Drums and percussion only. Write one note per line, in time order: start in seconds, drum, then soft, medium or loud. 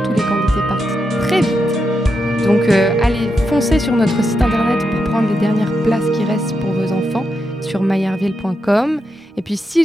0.17 snare medium
0.17 closed hi-hat medium
0.48 kick medium
0.48 closed hi-hat soft
0.79 closed hi-hat medium
1.10 closed hi-hat soft
1.41 snare medium
1.41 closed hi-hat medium
1.73 closed hi-hat soft
2.05 kick medium
2.05 closed hi-hat medium
2.38 closed hi-hat soft
2.70 snare medium
2.70 closed hi-hat medium
3.04 kick medium
3.04 closed hi-hat soft
3.37 kick medium
3.37 closed hi-hat medium
3.72 kick medium
3.72 closed hi-hat soft
4.06 snare medium
4.06 closed hi-hat medium
4.41 kick medium
4.41 crash medium